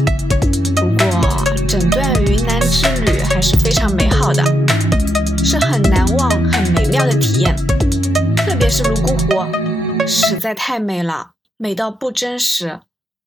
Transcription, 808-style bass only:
0.07 0.30 F#1 loud
0.30 0.41 F#1 loud
0.42 0.90 F#2 loud
0.88 1.07 A2 loud
1.05 1.22 F#2 loud
1.23 2.11 F#1 loud
2.15 2.26 F#1 loud
2.27 3.04 E1 loud
3.07 3.52 F#1 loud
3.53 3.76 F#1 loud
3.77 3.99 C#2 loud
4.00 4.11 C#2 loud
4.11 4.71 C#3 loud
4.69 4.91 G#2 loud
4.92 5.63 C#2 loud
5.61 5.83 C#3 loud
5.84 5.95 C#2 loud
5.96 6.73 E2 loud
6.77 7.24 C#3 loud
7.23 7.36 G#2 loud
7.34 7.45 C#3 loud
7.46 7.68 F#1 loud
7.69 7.80 F#1 loud
7.80 8.28 F#2 loud
8.27 8.45 A2 loud
8.44 8.60 F#2 loud
8.61 9.28 F#1 loud

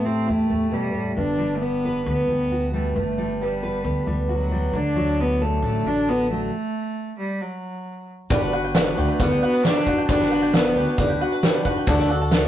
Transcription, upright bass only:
0.00 0.24 A1 medium
0.29 0.49 E2 medium
0.51 1.13 E2 medium
1.17 2.02 G1 medium
2.06 2.27 D2 medium
2.28 2.91 D2 medium
2.96 3.81 G1 medium
3.84 4.05 D2 medium
4.07 4.70 D2 medium
4.73 5.59 D2 medium
5.62 5.83 A1 medium
5.85 6.48 A1 medium
8.30 8.93 G1 medium
8.98 9.08 D2 medium
9.20 9.40 D2 medium
10.09 10.72 G1 medium
10.75 10.86 D2 medium
10.98 11.18 D2 medium
11.87 12.47 D2 loud

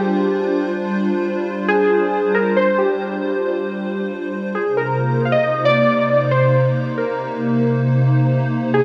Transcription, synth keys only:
0.00 0.77 G4 medium
1.68 2.37 G#4 loud
2.34 2.58 A#4 loud
2.57 2.78 C5 loud
2.78 4.07 G4 medium
4.55 4.78 G#4 medium
4.77 5.22 A#4 loud
5.25 5.33 F5 medium
5.32 5.67 D#5 loud
5.65 6.23 D5 loud
6.25 6.32 D5 medium
6.31 7.00 C5 loud
6.98 7.83 A#4 medium
8.74 8.84 G#4 loud

